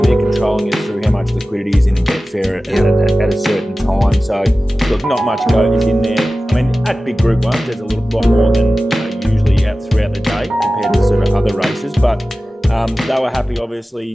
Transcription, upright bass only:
X:1
M:4/4
L:1/16
Q:"Swing 16ths" 1/4=88
K:G#dor
V:1 name="Upright bass" clef=bass
G,,,3 z3 A,,,2 z2 A,,,2 z2 =G,,,2 | G,,,3 z3 F,,,2 z2 F,,,3 z3 | A,,,3 z3 B,,,2 z2 B,,,2 z2 =A,,,2 | A,,,3 z3 G,,,2 z2 G,,,3 z3 |
G,,,3 z3 A,,,2 z2 A,,,2 z2 =G,,,2 |]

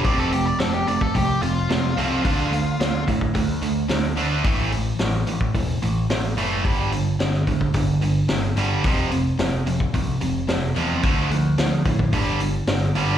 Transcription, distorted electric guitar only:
X:1
M:4/4
L:1/8
Q:1/4=109
K:Flyd
V:1 name="Distorted electric guitar" clef=bass
[F,A,C] [F,A,] [F,A,] [F,A,] [F,A,] [F,A,] [F,A,] [F,A,C] | [D,A,D] [D,A,] [D,A,] [D,A,] [D,A,] [D,A,] [D,A,] [D,A,D] | [A,,E,A,] [A,,E,] [A,,E,] [A,,E,] [A,,E,] [A,,E,] [A,,E,] [A,,E,A,] | [G,,D,G,] [G,,D,] [G,,D,] [G,,D,] [G,,D,] [G,,D,] [G,,D,] [G,,D,G,] |
[F,,C,F,] [F,,C,] [F,,C,] [F,,C,] [F,,C,] [F,,C,] [F,,C,] [F,,C,F,] | [D,F,A,] [D,F,] [D,F,] [D,F,] [G,,D,G,] [G,,D,] [G,,D,] [G,,D,G,] |]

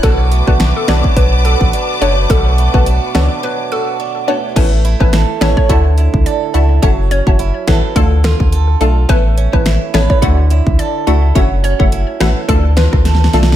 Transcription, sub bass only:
X:1
M:4/4
L:1/16
Q:"Swing 16ths" 1/4=106
K:Bdor
V:1 name="Sub bass" clef=bass
B,,,3 B,,,2 z B,,, z B,,,3 A,,, z2 F,,,2 | B,,,3 B,,,2 z C,, z8 z | A,,,3 A,,,2 z A,,, z D,,3 C,, z2 C,,2 | F,,,3 F,,,2 z A,,, z D,,3 D,,3 B,,,2 |
A,,,3 A,,,2 z A,,, z D,,3 C,, z2 C,,2 | F,,,3 F,,,2 z A,,, z D,,3 D,,3 B,,,2 |]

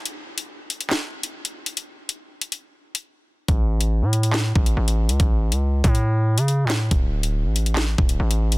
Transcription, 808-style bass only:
X:1
M:4/4
L:1/16
Q:1/4=140
K:Aphr
V:1 name="808-style bass" clef=bass
z16 | z16 | A,,,4- A,,, A,,4- A,, A,,,2 A,,,3 ^C,, | A,,,3 ^C,,3 A,,4- A,, ^C,2- C,/2 A,,2- A,,/2 |
D,,,4- D,,, A,,,4- A,,, D,,,2 A,,,4 |]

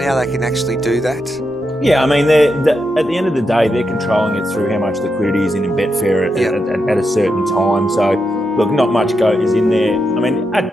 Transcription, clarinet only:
X:1
M:4/4
L:1/16
Q:1/4=67
K:Gblyd
V:1 name="Clarinet"
=A4 =G3 A B4 F3 z | B4 c3 B A4 G4 | F4 E3 F G4 E3 z |]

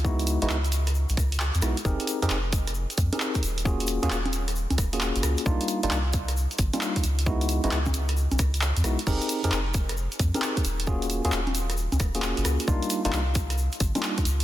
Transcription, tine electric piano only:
X:1
M:4/4
L:1/16
Q:"Swing 16ths" 1/4=133
K:Cm
V:1 name="Tine electric piano"
[A,_CE_F_G]3 [A,CEFG] z8 z2 [A,CEFG] z | [CEGAB]3 [CEGAB] z6 z [CEGAB]3 z2 | [B,_DF_GA]3 [B,DFGA] z6 z [B,DFGA]4- [B,DFGA] | [G,B,DEF]3 [G,B,DEF] z6 z [G,B,DEF]3 z2 |
[A,_CE_F_G]3 [A,CEFG] z8 z2 [A,CEFG] z | [CEGAB]3 [CEGAB] z6 z [CEGAB]3 z2 | [B,_DF_GA]3 [B,DFGA] z6 z [B,DFGA]4- [B,DFGA] | [G,B,DEF]3 [G,B,DEF] z6 z [G,B,DEF]3 z2 |]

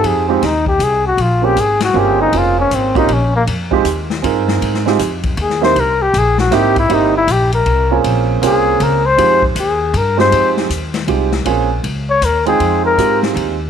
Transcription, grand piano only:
X:1
M:3/4
L:1/8
Q:"Swing" 1/4=158
K:Fm
V:1 name="Grand piano"
[CEFGA] [A,CEFG] z4 | z [B,CDFA] z2 [B,CDFA]2 | [B,CDFA]3 [B,CDFG] z2 | z [A,CEFG] z2 [CEFAB]2- |
[CEFAB] [A,CEFG] z3 [B,CE=EG] | z4 [B,C^D=EG] z | [B,C^D=EG] z4 [B,C_DFA]- | [B,CDFA]2 [B,CDFA]3 z |
[A,CEFG] z4 [A,CEFG]- | [A,CEFG]2 z2 [A,CEFG] z | [B,CDFA] z4 [A,CEFg]- | [A,CEFg]2 [A,CEFG]3 z |]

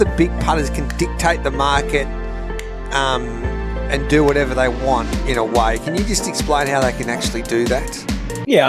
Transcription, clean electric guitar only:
X:1
M:4/4
L:1/16
Q:"Swing 16ths" 1/4=142
K:Cmix
V:1 name="Clean electric guitar"
d2 z e z c2 z2 B z4 B z | A2 z4 z A2 z4 A2 z | A2 z c z A2 z2 G z4 D z | c2 z4 z d2 z4 c2 z |
d2 z e z c2 z2 B z4 B z |]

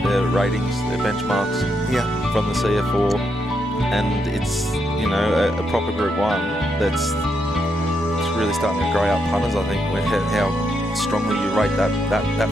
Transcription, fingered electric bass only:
X:1
M:4/4
L:1/8
Q:1/4=96
K:Emix
V:1 name="Fingered electric bass" clef=bass
B,,,4- B,,, A,,,2 A,,, | B,,,4 B,,,2 G,,, D,, | E,,4- E,, D,,2 D,, | E,,4 E,,2 C,, G,,, |
A,,,4- A,,, G,,,2 G,,, |]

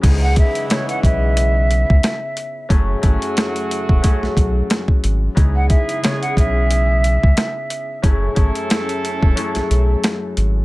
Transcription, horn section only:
X:1
M:4/4
L:1/8
Q:"Swing 16ths" 1/4=90
K:C#m
V:1 name="Horn section"
[E,G,B,E]6- [E,G,B,E] z | [F,A,CF]6- [F,A,CF] z | [G,EG]6- [G,EG] z | [A,CEA]6- [A,CEA] z |]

